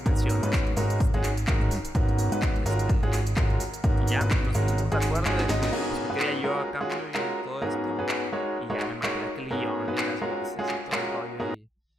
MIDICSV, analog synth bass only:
0, 0, Header, 1, 2, 480
1, 0, Start_track
1, 0, Tempo, 472441
1, 61, Time_signature, 4, 2, 24, 8
1, 11730, End_track
2, 0, Start_track
2, 0, Title_t, "Analog synth bass"
2, 0, Program_c, 0, 38
2, 59, Note_on_c, 0, 32, 95
2, 410, Note_off_c, 0, 32, 0
2, 436, Note_on_c, 0, 44, 91
2, 759, Note_off_c, 0, 44, 0
2, 779, Note_on_c, 0, 32, 98
2, 1130, Note_off_c, 0, 32, 0
2, 1156, Note_on_c, 0, 32, 94
2, 1479, Note_off_c, 0, 32, 0
2, 1500, Note_on_c, 0, 32, 93
2, 1719, Note_off_c, 0, 32, 0
2, 1980, Note_on_c, 0, 32, 100
2, 2330, Note_off_c, 0, 32, 0
2, 2357, Note_on_c, 0, 44, 94
2, 2679, Note_off_c, 0, 44, 0
2, 2700, Note_on_c, 0, 32, 95
2, 3050, Note_off_c, 0, 32, 0
2, 3077, Note_on_c, 0, 32, 100
2, 3400, Note_off_c, 0, 32, 0
2, 3420, Note_on_c, 0, 32, 94
2, 3639, Note_off_c, 0, 32, 0
2, 3900, Note_on_c, 0, 32, 95
2, 4250, Note_off_c, 0, 32, 0
2, 4278, Note_on_c, 0, 32, 96
2, 4600, Note_off_c, 0, 32, 0
2, 4621, Note_on_c, 0, 32, 99
2, 4971, Note_off_c, 0, 32, 0
2, 4998, Note_on_c, 0, 32, 97
2, 5320, Note_off_c, 0, 32, 0
2, 5340, Note_on_c, 0, 32, 94
2, 5560, Note_off_c, 0, 32, 0
2, 5581, Note_on_c, 0, 32, 96
2, 5800, Note_off_c, 0, 32, 0
2, 11730, End_track
0, 0, End_of_file